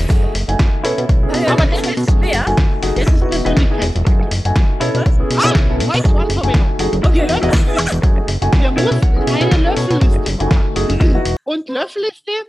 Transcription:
0.09 F#2 A3 D#4 F#4 G#4, muted clean electric guitar stroke, kick, closed hi-hat
0.23 muted clean electric guitar stroke
0.34 F#1, muted clean electric guitar stroke, open hi-hat
0.48 F#1 A3 D#4 F#4 G#5, closed hi-hat
0.59 F#2, kick, snare, closed hi-hat
0.84 B2 B3 C#4 E4 A4 C#5, open hi-hat
0.98 B2, closed hi-hat
1.09 B1, kick, closed hi-hat
1.22 B3 C#4 E4 G#4
1.34 B2, open hi-hat
1.47 B2 B3 C#4 E4 G#4 A4 C#5, closed hi-hat
1.58 B1, kick, snare, closed hi-hat
1.72 B3 C#4 E4 A4
1.83 B2, open hi-hat
1.97 B2, closed hi-hat
2.08 F#2 A3 D#4 F#4 G#4, muted clean electric guitar stroke, kick, closed hi-hat
2.22 muted clean electric guitar stroke
2.32 F#1, muted clean electric guitar stroke, open hi-hat
2.46 F#1 A3 D#4 F#4 G#5, closed hi-hat
2.57 F#2, kick, snare, closed hi-hat
2.82 F#1 A3 D#4 F#4 G#4, open hi-hat
2.96 F#1, closed hi-hat
3.07 E2 E4 G#4 D#5, kick, closed hi-hat
3.21 B3 D#4 E4 F#4
3.32 E1, open hi-hat
3.45 E1 B3 D#4 E4 F#4 G#4 D#5, closed hi-hat
3.57 E2, kick, snare, closed hi-hat
3.70 B3 D#4 E4 G#4
3.82 E1, open hi-hat
3.96 E1, closed hi-hat
4.05 F#2 A3 D#4 F#4 G#4, muted clean electric guitar stroke, kick, closed hi-hat
4.20 muted clean electric guitar stroke
4.31 F#1, muted clean electric guitar stroke, open hi-hat
4.45 F#1 A3 D#4 F#4 G#5, closed hi-hat
4.56 F#2, kick, snare, closed hi-hat
4.81 B2 B3 C#4 E4 A4 C#5, open hi-hat
4.95 B2, closed hi-hat
5.06 B1, kick, closed hi-hat
5.19 B3 C#4 E4 G#4
5.30 B2, open hi-hat
5.44 B2 B3 C#4 E4 G#4 A4 C#5, closed hi-hat
5.55 B1, kick, snare, closed hi-hat
5.69 B3 C#4 E4 A4
5.80 B2, open hi-hat
5.94 B2, closed hi-hat
6.04 F#2 A3 D#4 F#4 G#4, muted clean electric guitar stroke, kick, closed hi-hat
6.18 muted clean electric guitar stroke
6.29 F#1, muted clean electric guitar stroke, open hi-hat
6.43 F#1 A3 D#4 F#4 G#5, closed hi-hat
6.54 F#2, kick, snare, closed hi-hat
6.79 F#1 A3 D#4 F#4 G#4, open hi-hat
6.93 F#1, closed hi-hat
7.03 E2 E4 G#4 D#5, kick, closed hi-hat
7.18 B3 D#4 E4 F#4
7.29 E1, open hi-hat
7.42 E1 B3 D#4 E4 F#4 G#4 D#5, closed hi-hat
7.53 E2, kick, snare, closed hi-hat
7.67 B3 D#4 E4 G#4
7.78 E1, open hi-hat
7.92 E1, closed hi-hat
8.02 F#2 A3 D#4 F#4 G#4, muted clean electric guitar stroke, kick, closed hi-hat
8.16 muted clean electric guitar stroke
8.27 F#1, muted clean electric guitar stroke, open hi-hat
8.41 F#1 A3 D#4 F#4 G#5, closed hi-hat
8.53 F#2, kick, snare, closed hi-hat
8.77 B2 B3 C#4 E4 A4 C#5 E5, open hi-hat
8.91 B2, closed hi-hat
9.02 B1 F#5, kick, closed hi-hat
9.16 B3 C#4 E4 G#4
9.27 B2 E5, open hi-hat
9.40 B2 B3 C#4 E4 G#4 A4 C#5, closed hi-hat
9.51 B1 D#5, kick, snare, closed hi-hat
9.66 B3 C#4 E4 A4
9.77 B2 C#5, open hi-hat
9.90 B2, closed hi-hat
10.01 F#2 A3 D#4 F#4 G#4, muted clean electric guitar stroke, kick, closed hi-hat
10.14 muted clean electric guitar stroke
10.26 F#1, muted clean electric guitar stroke, open hi-hat
10.40 F#1 A3 D#4 F#4 G#5, closed hi-hat
10.51 F#2, kick, snare, closed hi-hat
10.76 F#1 A3 D#4 F#4 G#4, open hi-hat
10.90 F#1, closed hi-hat
11.00 E2 E4 G#4 D#5, kick, closed hi-hat
11.14 B3 D#4 E4 F#4
11.25 E1, open hi-hat

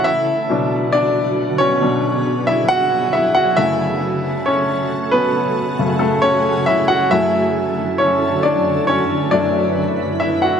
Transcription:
0.04 D3 F#3 B3 E4 F#4 E5
0.49 B2 F#3 D4
0.92 D4 D5
1.58 C#4 C#5
1.82 B2 F#3 D4 G#4
2.47 E4 E5
2.68 F#4 F#5
3.13 E4 E5
3.35 F#4 F#5
3.57 F#2 C#3 A3 E4 F#4 A4 E5
4.46 C#4 C#5
5.11 B3 B4
5.35 G#4
5.79 F#2 C#3 A3
5.99 A3 A4
6.22 C#4 C#5
6.66 E4 E5
6.88 F#4 F#5
7.11 F#2 D3 F#3 A3 E4 A4 E5
7.98 C#4 C#5
8.43 D4 D5
8.87 C#4 B4 C#5
9.31 F#2 F#3 A3 D4 D5
10.20 E4 E5
10.42 F#4 F#5

